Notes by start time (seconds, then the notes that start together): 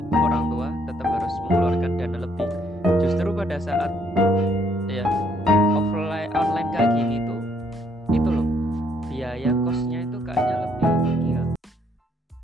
Already playing: A#2 D3 D4 D5 F5 G#5
0.11 D#2 G5 A#5
1.04 G5
1.49 F2 A4 F5
2.40 D5
2.84 F2 A#4 D#5
3.72 F5
4.16 G2 A#4 F5
5.05 G#5
5.47 G#2 D#5 A#5
6.35 G5
6.79 A#2 D5 F5
8.09 D#2
9.45 B2
10.37 D#5 F#5
10.82 E1 E2 E5 G#5
11.28 B2